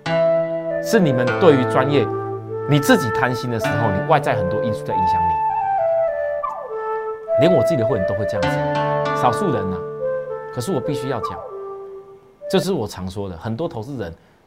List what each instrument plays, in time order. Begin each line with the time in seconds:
0.06 guzheng E3
0.10 xiao E5
0.71 xiao D5
1.00 xiao C5
1.27 guzheng A2, xiao A4
1.90 xiao G4
2.49 xiao A4
3.60 guzheng D3, xiao E5
3.69 xiao D5
4.21 xiao D5
4.30 xiao C5
4.90 xiao A5
5.50 xiao G5
5.54 xiao A5
5.61 xiao G5
5.78 xiao E5
6.08 xiao D5
6.43 xiao C6 D6
6.50 xiao A5
6.54 xiao E5 G5
6.60 xiao D5
6.64 xiao C5
6.68 xiao A4
7.28 xiao E5
7.90 xiao D5
8.35 xiao C5
8.43 guzheng D3
8.49 xiao D5
8.75 guzheng A3
9.05 guzheng D4
10.00 xiao C5
10.29 xiao A4
10.84 xiao C5
10.89 xiao A4
11.23 xiao C6 D6
11.30 xiao G5 A5
11.38 xiao D5 E5
11.44 xiao A4 C5
11.49 xiao G4
12.42 xiao D5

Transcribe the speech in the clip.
是你们对于专业，你自己贪心的时候，你外在很多因素在影响你。连我自己的会员都会这样子哦，少数人呐。可是我必须要讲，这是我常说的，很多投资人，